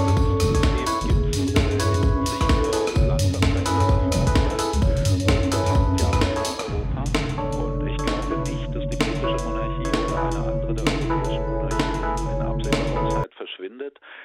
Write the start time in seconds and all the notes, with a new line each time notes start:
Already playing: D4 A4 C#5
0.08 F#2 A4, cross-stick, closed hi-hat, tambourine
0.17 kick, tambourine
0.31 A4
0.40 E1, cross-stick, open hi-hat, tambourine
0.54 D4 A4 C#5, kick, closed hi-hat, tambourine
0.63 kick, snare, tambourine
0.78 closed hi-hat
0.86 E4 B4 C#5, open hi-hat, tambourine
1.01 F#1, closed hi-hat, tambourine
1.10 F#1 G#4, kick, tambourine
1.33 F#2, open hi-hat, tambourine
1.47 G#4, closed hi-hat, tambourine
1.56 kick, snare, tambourine
1.71 closed hi-hat
1.80 E4 G#4 B4 C#5, open hi-hat, tambourine
1.94 F#2, closed hi-hat, tambourine
2.03 kick, tambourine
2.26 open hi-hat, tambourine
2.40 E4 B4 C#5, kick, cross-stick, closed hi-hat, tambourine
2.49 A4, kick, snare, tambourine
2.64 closed hi-hat
2.73 E4 G#4 A4 B4, open hi-hat, tambourine
2.87 cross-stick, closed hi-hat, tambourine
2.95 F#1 C#5, kick, tambourine
3.19 F#2, open hi-hat, tambourine
3.33 closed hi-hat, tambourine
3.42 kick, snare, tambourine
3.57 closed hi-hat
3.66 E4 G#4 A4 B4, open hi-hat, tambourine
3.80 F#2 C#5, cross-stick, closed hi-hat, tambourine
3.89 kick, tambourine
4.04 C#5
4.12 E1, cross-stick, open hi-hat, tambourine
4.27 E4 G#4 A4 B4, kick, closed hi-hat, tambourine
4.35 kick, snare, tambourine
4.50 closed hi-hat
4.59 E4 G#4 A4 B4, open hi-hat, tambourine
4.73 C#2, closed hi-hat, tambourine
4.82 F#1 C#5, kick, tambourine
4.97 closed hi-hat, tambourine
5.05 F#2, open hi-hat, tambourine
5.20 C#5, closed hi-hat, tambourine
5.28 kick, snare, tambourine
5.43 closed hi-hat
5.52 E4 G#4 A4 B4 C#5, open hi-hat, tambourine
5.66 F#2, cross-stick, closed hi-hat, tambourine
5.75 kick, tambourine
5.98 C#2, open hi-hat, tambourine
6.13 F#2 E4 G#4 A4 B4, kick, cross-stick, closed hi-hat, tambourine
6.21 C#5, snare, tambourine
6.36 E4 G#4 A4 C#5, closed hi-hat, tambourine
6.45 open hi-hat, tambourine
6.59 cross-stick, closed hi-hat, tambourine
6.68 F#1 D4, impact
7.06 C#5, closed hi-hat
7.15 snare
7.29 closed hi-hat
7.38 D4 A4 C#5
7.52 closed hi-hat
7.99 D4 A4 C#5, closed hi-hat
8.08 snare
8.22 closed hi-hat
8.31 F#1 E4 B4 C#5
8.46 closed hi-hat
8.92 closed hi-hat
9.01 snare
9.15 B5, closed hi-hat
9.24 E4 B4 C#5
9.38 closed hi-hat
9.85 E4 B4 C#5, closed hi-hat
9.94 snare
10.08 closed hi-hat
10.17 F#1 E4 G#4 A4 B4
10.32 closed hi-hat
10.40 C#5 G#5
10.55 A3
10.78 closed hi-hat
10.87 snare
11.01 closed hi-hat
11.10 E4 G#4 A4 B4
11.25 C#5, closed hi-hat
11.48 C#5
11.71 E4 G#4 A4 B4, closed hi-hat
11.80 snare
11.94 closed hi-hat
12.03 E4 G#4 A4 B4
12.17 closed hi-hat
12.26 C#5
12.64 C#5, closed hi-hat
12.73 snare
12.87 closed hi-hat
12.96 E4 G#4 A4 B4 C#5
13.10 closed hi-hat